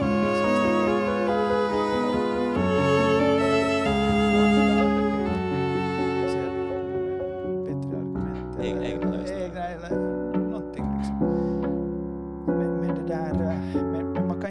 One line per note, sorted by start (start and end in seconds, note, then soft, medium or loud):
0.01 2.51 G#2 soft
0.01 0.46 F4 soft
0.01 1.29 C#5 medium
0.22 0.57 G#3 soft
0.44 0.78 B3 soft
0.44 0.89 D#4 soft
0.65 0.99 F4 soft
0.86 1.30 F4 soft
0.86 1.20 G#4 soft
1.07 1.41 B4 soft
1.28 1.71 G#4 soft
1.28 2.57 B4 medium
1.28 1.62 F5 soft
1.50 1.84 B4 soft
1.71 2.14 D#4 soft
1.71 2.05 G#4 soft
1.92 2.26 B3 soft
2.13 2.47 G#3 soft
2.13 2.58 F4 soft
2.35 2.56 B3 soft
2.55 3.82 F#2 soft
2.55 3.87 A4 soft
2.55 3.21 C#5 medium
2.78 3.11 C#3 soft
2.98 3.32 A3 soft
3.19 3.54 C#4 soft
3.19 3.40 D5 medium
3.40 3.77 C#5 soft
3.40 3.87 E5 medium
3.63 3.85 A4 soft
3.85 5.23 C#2 soft
3.85 5.26 G#4 soft
3.85 4.79 F5 medium
4.09 4.46 G#2 soft
4.33 4.70 G#3 soft
4.57 4.94 C#4 soft
4.78 5.27 G#4 soft
4.78 5.18 C#5 soft
5.04 5.27 G#4 soft
5.26 8.11 F#2 soft
5.26 7.40 F#4 soft
5.26 6.70 A4 soft
5.51 5.89 C#3 soft
5.75 6.13 F#3 soft
5.98 6.36 C#4 soft
6.23 6.61 C#5 soft
6.47 6.85 F#4 soft
6.70 7.10 C#5 soft
6.94 7.34 F#4 soft
7.20 7.59 C#5 soft
7.44 7.83 F#3 soft
7.69 8.06 C#3 soft
7.92 8.15 F#3 soft
8.15 8.57 B1 soft
8.59 9.87 F#3 soft
8.59 9.87 D4 soft
8.59 9.88 B4 soft
9.02 9.36 F#3 soft
9.02 9.36 D4 soft
9.02 9.36 A4 soft
9.91 10.74 F#3 soft
9.91 10.75 D4 soft
9.91 10.75 B4 soft
10.34 10.67 F#3 soft
10.34 10.67 D4 soft
10.34 10.68 A4 soft
10.78 11.20 C#2 soft
11.21 12.44 F3 soft
11.21 12.44 C#4 soft
11.21 12.44 B4 soft
11.63 11.95 F3 soft
11.63 11.95 C#4 soft
11.63 11.95 B4 soft
12.47 13.28 F3 soft
12.47 13.28 C#4 soft
12.47 13.28 B4 soft
12.89 13.22 F3 soft
12.89 13.21 C#4 soft
12.89 13.21 B4 soft
13.31 13.73 F#2 soft
13.74 14.46 F#3 soft
13.74 14.46 C#4 soft
13.74 14.46 A4 soft
14.16 14.46 F#3 soft
14.16 14.46 C#4 soft
14.16 14.46 A4 soft